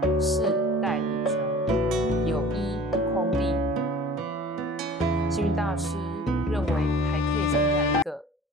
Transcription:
0.02 nylon-string guitar D2, fretless electric bass D2, felt piano F#4 C#5
0.44 nylon-string guitar A3, felt piano D5
0.86 nylon-string guitar D3
1.26 nylon-string guitar D4, felt piano C#5
1.67 fretless electric bass A1, nylon-string guitar A2 E4, felt piano F#4 B4
1.91 nylon-string guitar F#4
2.09 fretless electric bass A1, nylon-string guitar D4
2.51 nylon-string guitar D3
2.93 nylon-string guitar A3, felt piano E4 C#5
3.33 fretless electric bass C#2, nylon-string guitar C#3
3.76 nylon-string guitar B3
4.17 nylon-string guitar E3
4.58 nylon-string guitar B3
4.79 nylon-string guitar C#4
5.00 fretless electric bass E2, nylon-string guitar C#3 E4
5.41 fretless electric bass E2, nylon-string guitar C#4
5.84 nylon-string guitar E3
6.26 fretless electric bass B1, nylon-string guitar B3
6.47 fretless electric bass C#2
6.68 fretless electric bass D2, nylon-string guitar D2, cello D4
7.52 nylon-string guitar D3, felt piano D5
7.94 nylon-string guitar E4, felt piano G5

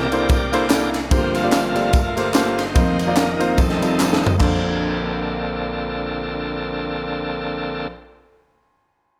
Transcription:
Already playing: grand piano C2 C3, tonewheel organ G4 A#4 D5
0.11 grand piano A#3 D4 E4 A4 C5, ride, tambourine
0.29 kick, ride, tambourine
0.52 grand piano A#3 D4 E4 A4 C5, ride, tambourine
0.69 grand piano A#3 D4 E4 A4 D5, snare, clap, ride, tambourine
0.94 snare, ride, tambourine
1.10 grand piano G1 G2 A#3 F4 G4 A4 C5, tonewheel organ G2 F3 A#3 C4 G4, kick, ride, tambourine
1.35 tonewheel organ A3 A#3 F4, ride, tambourine
1.43 grand piano A#3 F4 G4 A4 D5
1.52 snare, clap, ride, tambourine
1.74 tonewheel organ G2 F3 A3 A#3 F4, grand piano A#3 F4 G4 A4 D5, ride, tambourine
1.93 kick, ride, tambourine
2.16 grand piano A#3 F4 G4 A4 C5, ride, tambourine
2.33 grand piano A#3 F4 G4 A4 C5, snare, clap, ride, tambourine
2.58 tonewheel organ D#4 C5, snare, ride, tambourine
2.74 grand piano F1 F2 A#3 C4 D#4 F4 C5, tonewheel organ F2 D#3 A#3, kick, ride, tambourine
2.99 ride, tambourine
3.06 grand piano A#3 C4 D#4 F4 D5
3.17 tonewheel organ D#4 A#4, snare, clap, ride, tambourine
3.39 grand piano A#3 C4 D#4 F4 C5, ride, tambourine
3.51 tonewheel organ A#4
3.57 grand piano F1 F2, tonewheel organ F2 D#3 A3 C4 D#4 A4, kick, ride, tambourine
3.69 snare
3.81 grand piano G3 C4 D#4 F4 A4, ride, tambourine
3.98 grand piano G3 C4 D#4 F4 A4, snare, clap, tambourine
4.13 snare
4.23 floor tom, tambourine
4.38 grand piano A#1 A#3 D4, tonewheel organ D3 A#3 C4 A4, kick, clap, crash
4.42 grand piano A4 C5

